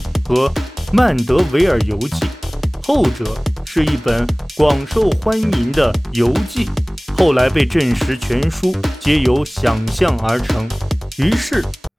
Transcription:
0.05 analog synth bass E1, closed hi-hat
0.15 kick, closed hi-hat, ride
0.25 analog synth bass E1, closed hi-hat
0.36 open hi-hat, ride
0.46 analog synth bass E1, closed hi-hat
0.56 kick, snare, closed hi-hat, ride
0.67 closed hi-hat
0.77 analog synth bass E1, open hi-hat, ride
0.87 analog synth bass E1, closed hi-hat
0.98 kick, closed hi-hat, ride
1.08 analog synth bass E1, closed hi-hat
1.19 open hi-hat, ride
1.29 analog synth bass E1, closed hi-hat
1.39 kick, snare, closed hi-hat, ride
1.50 closed hi-hat
1.60 analog synth bass E1, open hi-hat, ride
1.70 analog synth bass E1, closed hi-hat
1.81 kick, closed hi-hat, ride
1.91 analog synth bass E1, closed hi-hat
2.01 open hi-hat, ride
2.12 analog synth bass E2, closed hi-hat
2.22 kick, snare, closed hi-hat, ride
2.32 closed hi-hat
2.43 analog synth bass E1, open hi-hat, ride
2.53 analog synth bass D1, closed hi-hat
2.63 kick, closed hi-hat, ride
2.74 analog synth bass E1, closed hi-hat
2.84 open hi-hat, ride
2.94 analog synth bass E1, closed hi-hat
3.05 kick, snare, closed hi-hat, ride
3.15 closed hi-hat
3.25 analog synth bass E1, open hi-hat, ride
3.36 analog synth bass E1, closed hi-hat
3.46 kick, closed hi-hat, ride
3.56 analog synth bass E1, closed hi-hat
3.67 open hi-hat, ride
3.77 analog synth bass E1, closed hi-hat
3.87 kick, snare, closed hi-hat, ride
3.98 closed hi-hat
4.08 analog synth bass E1, open hi-hat, ride
4.19 analog synth bass E1, closed hi-hat
4.29 kick, closed hi-hat, ride
4.39 analog synth bass E1, closed hi-hat
4.50 open hi-hat, ride
4.60 analog synth bass E1, closed hi-hat
4.70 kick, snare, closed hi-hat, ride
4.81 closed hi-hat
4.91 analog synth bass E1, open hi-hat, ride
5.01 analog synth bass E1, closed hi-hat
5.12 kick, closed hi-hat, ride
5.22 analog synth bass E1, closed hi-hat
5.32 open hi-hat, ride
5.43 analog synth bass E2, closed hi-hat
5.53 kick, snare, closed hi-hat, ride
5.63 closed hi-hat
5.74 analog synth bass E1, open hi-hat, ride
5.84 analog synth bass E1, closed hi-hat
5.94 kick, closed hi-hat, ride
6.05 analog synth bass G1, closed hi-hat
6.15 open hi-hat, ride
6.25 analog synth bass G1, closed hi-hat
6.36 kick, snare, closed hi-hat, ride
6.46 closed hi-hat
6.56 analog synth bass G1, open hi-hat, ride
6.67 analog synth bass G1, closed hi-hat
6.77 kick, closed hi-hat, ride
6.87 analog synth bass G1, closed hi-hat
6.98 open hi-hat, ride
7.08 analog synth bass G1, closed hi-hat
7.18 kick, snare, closed hi-hat, ride
7.29 closed hi-hat
7.39 analog synth bass G1, open hi-hat, ride
7.50 analog synth bass G1, closed hi-hat
7.60 kick, closed hi-hat, ride
7.70 analog synth bass G1, closed hi-hat
7.81 open hi-hat, ride
7.91 analog synth bass G1, closed hi-hat
8.01 kick, snare, closed hi-hat, ride
8.12 closed hi-hat
8.22 analog synth bass G1, open hi-hat, ride
8.32 analog synth bass G1, closed hi-hat
8.43 kick, closed hi-hat, ride
8.53 analog synth bass G1, closed hi-hat
8.63 open hi-hat, ride
8.74 analog synth bass G2, closed hi-hat
8.84 kick, snare, closed hi-hat, ride
8.94 closed hi-hat
9.05 analog synth bass G1, open hi-hat, ride
9.15 analog synth bass D1, closed hi-hat
9.25 kick, closed hi-hat, ride
9.36 analog synth bass G1, closed hi-hat
9.46 open hi-hat, ride
9.56 analog synth bass G1, closed hi-hat
9.67 kick, snare, closed hi-hat, ride
9.77 closed hi-hat
9.88 analog synth bass G1, open hi-hat, ride
9.98 analog synth bass G1, closed hi-hat
10.08 kick, closed hi-hat, ride
10.19 analog synth bass G1, closed hi-hat
10.29 open hi-hat, ride
10.39 analog synth bass G1, closed hi-hat
10.50 kick, snare, closed hi-hat, ride
10.60 closed hi-hat
10.70 analog synth bass G1, open hi-hat, ride
10.81 analog synth bass G1, closed hi-hat
10.91 kick, closed hi-hat, ride
11.01 analog synth bass G1, closed hi-hat
11.12 open hi-hat, ride
11.22 analog synth bass G1, closed hi-hat
11.32 kick, snare, closed hi-hat, ride
11.43 closed hi-hat
11.53 analog synth bass G1, open hi-hat, ride
11.63 analog synth bass G1, closed hi-hat
11.74 closed hi-hat, ride
11.84 analog synth bass G1, closed hi-hat

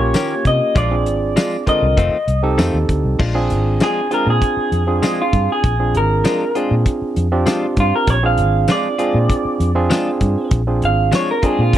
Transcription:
Already playing: fingered electric bass A#1, clean electric guitar C#5
0.00 tine electric piano A#3 C#4 F4 G4
0.14 clean electric guitar D#3 A#3 C#4 G4, snare, closed hi-hat, tambourine
0.45 fingered electric bass C3, clean electric guitar D#5, kick, closed hi-hat
0.75 fingered electric bass A#1, clean electric guitar F3 G#3 D4 F4 D5, kick, closed hi-hat
0.91 tine electric piano C4 D4 F4 G#4
1.06 fingered electric bass G#1, closed hi-hat
1.36 clean electric guitar F3 G#3 D4 F4, snare, closed hi-hat, tambourine
1.67 tine electric piano D3 C4 F4 A#4, clean electric guitar G#3 D4 F4 D#5, kick, closed hi-hat
1.82 fingered electric bass C2
1.97 fingered electric bass F1, clean electric guitar D#3 A3 C4 F4, kick, closed hi-hat
2.28 fingered electric bass C2, closed hi-hat
2.43 tine electric piano C4 D#4 G4 A4
2.58 fingered electric bass F2, clean electric guitar D#3 A3 C4 F4, snare, closed hi-hat, tambourine
2.74 fingered electric bass D#2
2.89 fingered electric bass D2, kick, closed hi-hat
3.05 fingered electric bass C2
3.19 fingered electric bass A#1, clean electric guitar F3 G#3 D4 F4, kick, crash
3.34 tine electric piano C4 D4 F4 G#4
3.50 fingered electric bass G#1, closed hi-hat
3.80 clean electric guitar F3 G#3 D4 F4 G#4, snare, closed hi-hat, tambourine
4.11 clean electric guitar G#3 D4 F4 A#4, tine electric piano C4 D4 F4 G#4, closed hi-hat
4.27 fingered electric bass A#2, clean electric guitar G#4
4.42 kick, closed hi-hat
4.57 muted fingered electric bass stroke
4.72 fingered electric bass F2, closed hi-hat
4.87 tine electric piano C4 D4 F4 G#4
5.03 clean electric guitar F3 G#3 D4 F4, snare, closed hi-hat, tambourine
5.22 clean electric guitar F4
5.33 fingered electric bass G2, kick, closed hi-hat
5.52 clean electric guitar G#4
5.64 fingered electric bass A#1, kick, closed hi-hat
5.79 tine electric piano C4 D4 F4 G#4
5.94 fingered electric bass G#1, clean electric guitar A#4, closed hi-hat
6.24 clean electric guitar F3 G#3 D4 F4, snare, closed hi-hat, tambourine
6.55 clean electric guitar G#3 D4 F4, tine electric piano C4 D4 F4 G#4, closed hi-hat
6.71 fingered electric bass A#2
6.86 kick, closed hi-hat
7.02 muted fingered electric bass stroke
7.16 fingered electric bass F2, closed hi-hat
7.32 tine electric piano C4 D4 F4 G4
7.46 clean electric guitar F3 G#3 D4 F4, snare, closed hi-hat, tambourine
7.77 fingered electric bass G2, clean electric guitar F4, kick, closed hi-hat
7.96 clean electric guitar A#4
8.07 fingered electric bass A#1, clean electric guitar C#5, kick, closed hi-hat
8.23 tine electric piano C4 D4 F4 G#4, clean electric guitar F5
8.38 fingered electric bass G#1, closed hi-hat
8.68 clean electric guitar F3 G#3 D4 F4 D5, snare, closed hi-hat, tambourine
8.98 clean electric guitar G#3 D4 F4, tine electric piano C4 D4 F4 G#4, closed hi-hat
9.14 fingered electric bass A#2
9.30 kick, closed hi-hat
9.45 muted fingered electric bass stroke
9.60 fingered electric bass F2, closed hi-hat
9.75 tine electric piano C4 D4 F4 G#4
9.90 clean electric guitar F3 G#3 D4 F4, snare, closed hi-hat, tambourine
10.21 fingered electric bass G2, kick, closed hi-hat
10.51 fingered electric bass A#1, kick, closed hi-hat
10.67 tine electric piano C4 D4 F4 G#4
10.82 fingered electric bass G#1, clean electric guitar F5, closed hi-hat
11.12 clean electric guitar F3 G#3 D4 F4 C#5, snare, closed hi-hat, tambourine
11.31 clean electric guitar A#4
11.42 clean electric guitar G#3 D4 F4 G#4, tine electric piano C4 D4 F4 G#4, kick, closed hi-hat
11.59 fingered electric bass A#2, clean electric guitar F4
11.73 kick, closed hi-hat

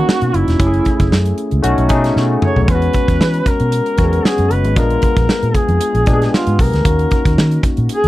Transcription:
Already playing: tine electric piano A#3 C#4 D#4 F#4, duduk F#4
0.09 snare
0.21 fingered electric bass B2, closed hi-hat
0.34 fingered electric bass F#1, duduk E4, closed hi-hat
0.48 fingered electric bass E1, snare, closed hi-hat
0.59 fingered electric bass F#1, tine electric piano A3 C#4 E4 G4, kick, closed hi-hat
0.67 tine electric piano G#4
0.74 closed hi-hat
0.85 kick, closed hi-hat
1.00 fingered electric bass F#1, kick, closed hi-hat
1.12 fingered electric bass F#2, snare
1.26 closed hi-hat
1.38 closed hi-hat
1.51 fingered electric bass C#2, closed hi-hat
1.63 fingered electric bass B1, tine electric piano A3 C#4 D#4 F#4, closed hi-hat
1.78 fingered electric bass B1, closed hi-hat
1.89 fingered electric bass B2, tine electric piano A3 C#4 D#4 G#4, kick, closed hi-hat
2.04 snare, closed hi-hat
2.16 fingered electric bass B2, snare
2.42 duduk C#5, mid tom
2.56 fingered electric bass B1, floor tom
2.63 tine electric piano G#3, duduk C#5
2.67 fingered electric bass E2, tine electric piano B3 C#4 F4, duduk B4, kick, closed hi-hat
2.75 tine electric piano F#4
2.82 closed hi-hat
2.93 kick, closed hi-hat
3.08 fingered electric bass E2, kick, closed hi-hat
3.21 fingered electric bass E3, snare
3.34 closed hi-hat
3.46 duduk A#4, kick, closed hi-hat
3.60 fingered electric bass B2, closed hi-hat
3.72 closed hi-hat
3.86 closed hi-hat
3.97 fingered electric bass E2, tine electric piano F#3 B3 C#4 F#4, kick, closed hi-hat
4.04 tine electric piano G#3
4.13 closed hi-hat
4.25 duduk G#4, snare
4.38 fingered electric bass F#2, closed hi-hat
4.51 fingered electric bass F#1, duduk B4, closed hi-hat
4.65 fingered electric bass G#1, closed hi-hat
4.76 fingered electric bass A#1, tine electric piano G#3 B3 D4 F4, duduk A#4, kick, closed hi-hat
4.90 closed hi-hat
5.02 kick, closed hi-hat
5.17 fingered electric bass A#1, kick, closed hi-hat
5.29 snare
5.42 fingered electric bass A#2, closed hi-hat
5.54 duduk G#4, kick, closed hi-hat
5.69 fingered electric bass F2, closed hi-hat
5.81 closed hi-hat
5.95 fingered electric bass A#1, closed hi-hat
6.06 fingered electric bass A#2, tine electric piano G#3 B3 D4 G4, kick, closed hi-hat
6.13 tine electric piano G#4
6.22 snare, closed hi-hat
6.34 duduk F4, snare
6.47 fingered electric bass G#2, closed hi-hat
6.59 fingered electric bass B1, duduk A#4, kick, open hi-hat
6.73 fingered electric bass D2, snare, closed hi-hat
6.84 fingered electric bass D#2, tine electric piano A#3 C#4 D#4 F#4, kick, closed hi-hat
6.99 closed hi-hat
7.11 kick, closed hi-hat
7.25 fingered electric bass D#2, kick, closed hi-hat
7.37 fingered electric bass D#3, snare
7.51 closed hi-hat
7.63 kick, closed hi-hat
7.77 fingered electric bass A#2, closed hi-hat
7.89 duduk G#4, closed hi-hat
8.04 fingered electric bass D#2, closed hi-hat

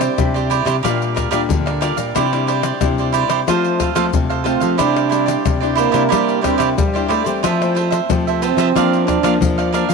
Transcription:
Already playing: nylon-string guitar C3 G3 D4 E4, trombone C4
0.00 cavaquinho G4 C5 D5, pandeiro, tamborim, shaker
0.18 nylon-string guitar C3 G3 D4 E4, pandeiro, tamborim, shaker, surdo
0.34 cavaquinho G4 C5 D5, pandeiro, shaker
0.50 cavaquinho E4 G4 C5 D5, pandeiro
0.65 nylon-string guitar C3, cavaquinho E4 G4 C5 D5, pandeiro, tamborim, shaker
0.83 nylon-string guitar A#2 G3 D4 F4, cavaquinho G4 A#4 D5 F5, pandeiro, tamborim, shaker, surdo
1.02 pandeiro, shaker
1.15 cavaquinho G4 A#4 D5 F5, pandeiro, tamborim, shaker, surdo
1.31 nylon-string guitar A#2 G3 D4 F4, cavaquinho G4 A#4 D5 F5, pandeiro, tamborim, shaker
1.49 nylon-string guitar A#2 D3, pandeiro, shaker, surdo
1.66 cavaquinho A#4 D5 F5, pandeiro, tamborim, shaker
1.81 nylon-string guitar G3 D4 F4, cavaquinho G4 A#4 D5 F5, pandeiro, tamborim, shaker
1.97 nylon-string guitar A#2, cavaquinho A#4 D5 F5, pandeiro, shaker
2.15 nylon-string guitar C3 G3 D4 E4, cavaquinho E4 G4 C5 D5, pandeiro, tamborim, shaker, surdo
2.32 nylon-string guitar G3 D4 E4, pandeiro, tamborim, shaker
2.47 cavaquinho E4 G4 C5 D5, pandeiro
2.63 cavaquinho G4 C5 D5, pandeiro, tamborim, shaker
2.81 nylon-string guitar C3 G3 D4 E4, pandeiro, tamborim, shaker, surdo
2.98 cavaquinho G4 C5 D5, pandeiro, shaker
3.12 cavaquinho E4 G4 C5 D5, pandeiro, shaker
3.29 nylon-string guitar C3, cavaquinho E4 G4 C5 D5, pandeiro, tamborim, shaker
3.47 nylon-string guitar F3 A3 C4 F4, cavaquinho F4 A4 C5 F5, pandeiro, tamborim, shaker, surdo
3.64 pandeiro, shaker
3.80 cavaquinho F4 A4 C5 F5, pandeiro, tamborim, shaker, surdo
3.95 nylon-string guitar F3 A3 C4 F4, cavaquinho F4 A4 C5 F5, pandeiro, tamborim, shaker
4.13 nylon-string guitar C3, pandeiro, shaker, surdo
4.29 cavaquinho A4 C5 F5, pandeiro, tamborim, shaker
4.44 nylon-string guitar A3 C4 F4, trombone C4, cavaquinho F4 A4 C5 F5, pandeiro, tamborim
4.60 nylon-string guitar F3, cavaquinho A4 C5 F5, pandeiro, shaker
4.78 nylon-string guitar C3 G3 D4 E4, trombone D4, cavaquinho E4 G4 C5 D5, pandeiro, tamborim, shaker, surdo
4.96 pandeiro, tamborim, shaker
5.09 nylon-string guitar G3 D4 E4, cavaquinho E4 G4 C5 D5, pandeiro, shaker
5.26 cavaquinho G4 C5 D5, pandeiro, tamborim, shaker
5.45 nylon-string guitar C3 G3, pandeiro, tamborim, shaker, surdo
5.60 nylon-string guitar G3 D4 E4, cavaquinho G4 C5 D5, pandeiro, shaker
5.75 trombone A#3, cavaquinho E4 G4 C5 D5, pandeiro, shaker
5.91 nylon-string guitar C3 G3 D4 E4, cavaquinho E4 G4 C5 D5, pandeiro, tamborim, shaker
6.09 nylon-string guitar C3 G3 D4 E4, cavaquinho E4 G4 C5 D5, pandeiro, tamborim, shaker, surdo
6.29 pandeiro, shaker
6.41 nylon-string guitar G3 D4 E4, trombone C4, cavaquinho E4 G4 C5 D5, pandeiro, tamborim, shaker, surdo
6.58 nylon-string guitar C3, cavaquinho E4 G4 C5 D5, pandeiro, tamborim, shaker
6.78 nylon-string guitar G3, pandeiro, shaker, surdo
6.93 nylon-string guitar G3 D4 E4, cavaquinho G4 C5 D5, pandeiro, tamborim, shaker
7.08 nylon-string guitar A3, cavaquinho E4 G4 C5 D5, pandeiro, tamborim
7.24 nylon-string guitar E3 G3 A3 C4, cavaquinho G4 C5 D5, pandeiro, shaker
7.43 nylon-string guitar F2 F3, cavaquinho F4 A4 C5 E5, pandeiro, tamborim, shaker, surdo
7.62 nylon-string guitar A3 C4, pandeiro, tamborim, shaker
7.75 cavaquinho F4 A4 C5 E5, pandeiro
7.90 cavaquinho A4 C5 E5, pandeiro, tamborim, shaker
8.09 nylon-string guitar C3 F3 A3 C4, pandeiro, tamborim, shaker, surdo
8.27 cavaquinho A4 C5 E5, pandeiro, shaker
8.42 trombone C4, cavaquinho F4 A4 C5 E5, pandeiro, shaker
8.57 nylon-string guitar F3, cavaquinho F4 A4 C5 E5, pandeiro, tamborim, shaker
8.75 nylon-string guitar F2 F3 A#3 D4, cavaquinho D4 A#4 D5 F5, pandeiro, tamborim, shaker, surdo
8.93 pandeiro, shaker
9.07 cavaquinho D4 A#4 D5 F5, trombone D4, pandeiro, tamborim, shaker, surdo
9.23 nylon-string guitar F3 A#3 D4, cavaquinho D4 A#4 D5 F5, pandeiro, tamborim, shaker
9.41 nylon-string guitar F2 F3, pandeiro, shaker, surdo
9.58 cavaquinho A#4 D5 F5, pandeiro, tamborim, shaker
9.72 nylon-string guitar F3 A#3 D4, cavaquinho D4 A#4 D5 F5, pandeiro, tamborim, shaker
9.89 nylon-string guitar F3, cavaquinho F5, pandeiro, shaker

